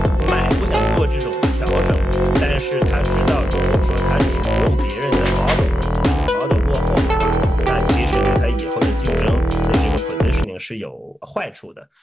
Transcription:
Already playing: F#1 F#4 C5 A5
0.05 kick, closed hi-hat, shaker
0.18 F#1
0.28 F#4, open hi-hat, shaker
0.41 closed hi-hat, shaker
0.51 E1, kick, snare, closed hi-hat, shaker
0.74 A1 A4, open hi-hat, shaker
0.87 closed hi-hat, shaker
0.97 kick, closed hi-hat, shaker
1.20 open hi-hat, shaker
1.33 closed hi-hat, shaker
1.43 kick, snare, closed hi-hat, shaker
1.66 F#1, open hi-hat, shaker
1.79 closed hi-hat, shaker
1.90 F#1, kick, closed hi-hat, shaker
2.13 open hi-hat, shaker
2.25 closed hi-hat, shaker
2.35 E1, kick, snare, closed hi-hat, shaker
2.41 B5
2.59 open hi-hat, shaker
2.71 closed hi-hat, shaker
2.82 F#1, kick, closed hi-hat, shaker
3.05 open hi-hat, shaker
3.18 closed hi-hat, shaker
3.28 F#1, kick, snare, closed hi-hat, shaker
3.51 F#1, open hi-hat, shaker
3.64 closed hi-hat, shaker
3.74 kick, closed hi-hat, shaker
3.87 F#1
3.97 open hi-hat, shaker
4.10 closed hi-hat, shaker
4.20 E1, kick, snare, closed hi-hat, shaker
4.43 A1, open hi-hat, shaker
4.56 closed hi-hat, shaker
4.66 kick, closed hi-hat, shaker
4.79 snare
4.90 open hi-hat, shaker
5.02 closed hi-hat, shaker
5.12 F#1, snare, closed hi-hat, shaker
5.25 clap
5.36 open hi-hat, shaker
5.48 clap, closed hi-hat, shaker
5.59 E1 E4, kick, closed hi-hat, shaker
5.64 B4
5.82 open hi-hat, shaker
5.95 closed hi-hat, shaker
6.05 D2, kick, snare, closed hi-hat, shaker
6.28 B4, open hi-hat, shaker
6.34 G5
6.41 closed hi-hat, shaker
6.51 E1, kick, closed hi-hat, shaker
6.74 open hi-hat, shaker
6.87 closed hi-hat, shaker
6.97 E1, kick, snare, closed hi-hat, shaker
7.10 A4
7.20 E1 A4, open hi-hat, shaker
7.33 closed hi-hat, shaker
7.43 kick, closed hi-hat, shaker
7.56 E1
7.66 G4, open hi-hat, shaker
7.79 closed hi-hat, shaker
7.89 D2, kick, snare, closed hi-hat, shaker
8.13 G1 G4, open hi-hat, shaker
8.25 G4, closed hi-hat, shaker
8.36 kick, closed hi-hat, shaker
8.59 open hi-hat, shaker
8.72 closed hi-hat, shaker
8.82 kick, snare, closed hi-hat, shaker
9.05 E1, open hi-hat, shaker
9.18 closed hi-hat, shaker
9.28 E1, kick, closed hi-hat, shaker
9.51 open hi-hat, shaker
9.64 closed hi-hat, shaker
9.73 D2 A5, kick, snare, closed hi-hat, shaker
9.97 open hi-hat, shaker
10.10 closed hi-hat, shaker
10.20 E1, kick, closed hi-hat, shaker

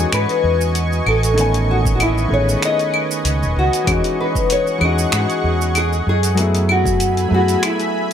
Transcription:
Already playing: E3 G#3 C#4 D#4 F#4 G#4 D#5 G#5 C#6
0.12 G#2 B4, finger snap, open hi-hat, claves, shaker
0.29 open hi-hat, shaker
0.43 E2
0.61 shaker
0.75 open hi-hat, shaker
0.93 shaker
1.06 A1 A4, claves
1.23 open hi-hat, shaker
1.34 D#3 A3 B3 B4, open hi-hat
1.38 C#4 G#5, shaker
1.54 open hi-hat, shaker
1.71 F#4
1.85 kick, shaker
1.95 F#4
2.00 E4, open hi-hat, claves, shaker
2.18 shaker
2.28 A1 D#3 A3 B3
2.33 C#4 G#4 C#5
2.49 shaker
2.62 D#5, finger snap, open hi-hat, shaker
2.79 open hi-hat, shaker
2.94 claves
3.11 shaker
3.25 C#2, open hi-hat, shaker
3.42 E1, shaker
3.56 C#2 F#4
3.73 open hi-hat, shaker
3.84 E2 E3 G#3 C#4 G#4 F#5 C#6, kick, open hi-hat, claves, shaker
3.90 D#4 F#4
4.04 open hi-hat, shaker
4.20 B4
4.35 kick, shaker
4.50 C#5, open hi-hat, shaker
4.67 shaker
4.78 E2 E3 G#3 C#4, claves
4.84 D#4 F#4 D#5
4.99 shaker
5.12 G#2 F#4, finger snap, open hi-hat, shaker
5.30 open hi-hat, shaker
5.44 E2
5.61 shaker
5.75 G#4, open hi-hat, claves, shaker
5.93 shaker
6.07 F#2 G#4
6.23 open hi-hat, shaker
6.35 F#3 A3 B3 E5 G#5 B5, open hi-hat, shaker
6.40 E4 G#4
6.55 open hi-hat, shaker
6.69 F#4, claves
6.85 kick, shaker
7.00 open hi-hat, shaker
7.17 open hi-hat, shaker
7.28 F#2 F#3 A3 B3
7.33 E4 F#4 G#4
7.48 open hi-hat, shaker
7.63 E4, finger snap, open hi-hat, claves, shaker
7.80 open hi-hat, shaker

